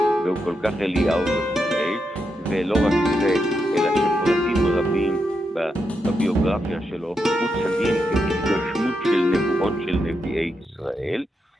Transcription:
Already playing: D#4 F4 G4 G#4
0.36 riq, frame drum
0.65 riq, frame drum
0.95 G4, riq, frame drum
1.11 B4
1.26 C5, riq, frame drum
1.56 D5
1.61 C5
1.70 C5 D5
2.16 riq, frame drum
2.46 riq, frame drum
2.75 D4, riq, frame drum
2.91 F4
3.05 G4, riq, frame drum
3.13 G4
3.20 G4
3.28 G4
3.35 G4
3.44 G4
3.51 G4
3.59 G4
3.75 G#4
3.95 G4, riq, frame drum
4.25 F4, riq, frame drum
4.55 G4, riq, frame drum
4.85 frame drum
5.15 riq
5.30 riq
5.75 riq, frame drum
5.90 riq
6.05 riq, frame drum
6.20 riq
6.35 frame drum
6.65 frame drum
7.17 A4
7.24 A#4
7.54 frame drum
7.84 A4, frame drum
8.13 G4, frame drum
8.29 A4
8.44 A#4, frame drum
8.75 G4
9.04 F4
9.34 G4, frame drum
9.64 frame drum
9.93 frame drum
10.24 frame drum

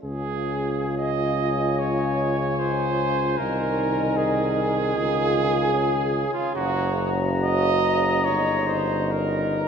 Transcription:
0.03 C#2 C#3 F4 G#4 G#5
0.97 D#5
1.79 C#5
2.59 C5
3.38 C2 D#3 D#4 A#4
4.16 G#4
4.96 C#2 F4 G#5
5.74 C#3
6.33 F4
6.55 F#1 F#4 A#5
7.44 D#5
8.25 G1 C#5
8.29 D#4
8.66 C5
9.11 A#4

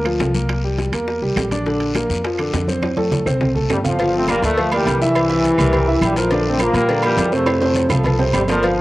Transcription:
Already playing: D2
0.05 F3 F4, high bongo, high timbale, claves
0.19 C2, high bongo, low bongo, high conga, high timbale, low timbale, short guiro
0.35 A#3 A#4, high conga, short guiro
0.49 high bongo, high conga, high timbale, long guiro, claves
0.64 G3 G4, high conga
0.78 high bongo, high conga, high timbale, low timbale, short guiro
0.92 E2 A#3 A#4, high bongo, high conga, high timbale, short guiro, claves
1.07 high bongo, high conga, long guiro
1.22 C2 G3 G4, high bongo, high conga
1.36 A#1, high bongo, low bongo, high conga, high timbale, low timbale, short guiro, claves
1.51 D4 D5, high bongo, high conga, high timbale, short guiro
1.66 D3 D4, high bongo, high conga, long guiro
1.80 high bongo, high conga, high timbale
1.95 A#3 A#4, high bongo, high conga, high timbale, low timbale, short guiro, claves
2.09 F2, high bongo, high conga, short guiro
2.24 F3 F4, high bongo, high conga, high timbale, long guiro
2.38 D3 D4, high bongo, high conga, high timbale, claves
2.53 F2, high bongo, low bongo, high conga, high timbale, low timbale, short guiro
2.67 C4 C5, high conga, short guiro
2.82 high bongo, high conga, high timbale, long guiro, claves
2.97 A3 A4, high conga, high timbale
3.12 high bongo, low conga, high timbale, short guiro
3.26 C2 C4 C5, high bongo, low conga, low timbale, short guiro, claves
3.41 high bongo, low conga, low timbale, long guiro
3.55 A3 A4, high bongo, low conga
3.70 G1 C3 G3, high bongo, low bongo, low timbale, short guiro, claves
3.84 D3 F3 F4 F5, high bongo, low conga, low timbale, short guiro
3.99 F3 F4 F5, cowbell, high conga, low agogo, long guiro
4.13 A3 C4, high conga
4.27 G3 A#3 A#4 D5, cowbell, high conga, low agogo, short guiro, claves
4.42 D2 F3 A3, cowbell, high conga, low agogo, short guiro
4.57 F3 F4 F5, cowbell, high conga, long guiro
4.72 E3 G3 A#3 A#4 D5, cowbell, high conga, low agogo, claves
4.86 C2, cowbell, high conga, low timbale, low agogo, short guiro
5.01 C3 E3 E4 E5, high conga, short guiro
5.15 cowbell, high conga, low agogo, long guiro, claves
5.30 E3 E4 E5, high conga, low agogo
5.44 cowbell, high conga, short guiro
5.58 C2 G3 G4 A#4, high conga, low conga, low agogo, short guiro, claves
5.73 G3 G4 A#4, cowbell, high conga, low conga, low agogo, long guiro
5.87 E3 E4 E5, high conga
6.01 A#1 E3 G3, cowbell, high conga, low agogo, short guiro, claves
6.16 D3 F3 F4 A#4, cowbell, high conga, low agogo, short guiro
6.31 D3 D4 D5, cowbell, low agogo, long guiro
6.45 A3 C4, high conga
6.59 F3 A#3 F4 A#4, cowbell, high conga, low agogo, short guiro, claves
6.74 A#2 G3 A#3, cowbell, high conga, low agogo, short guiro
6.88 D3 D4 D5, cowbell, high conga, long guiro
7.03 E3 F3 G3 F4 A#4, cowbell, high conga, low agogo, claves
7.17 F2, cowbell, high conga, low timbale, low agogo, short guiro
7.32 C3 F3 A3 C4 C5, high conga, short guiro
7.46 cowbell, high conga, high timbale, low agogo, long guiro, claves
7.61 C3 C4 C5, high timbale, low agogo
7.74 cowbell, high conga, high timbale, short guiro
7.89 C2 F3 F4 A4, high conga, low conga, low timbale, low agogo, short guiro, claves
8.04 F3 F4 A4, cowbell, high conga, low conga, low timbale, low agogo, long guiro
8.19 C3 C4 C5, high conga, low timbale
8.33 G1 C3 G3, cowbell, high conga, low timbale, low agogo, short guiro, claves
8.48 D3 F3 A#3 A#4 D5, cowbell, high conga, low timbale, low agogo, short guiro
8.63 F3 F4 F5, cowbell, high conga, low agogo, long guiro
8.78 high conga

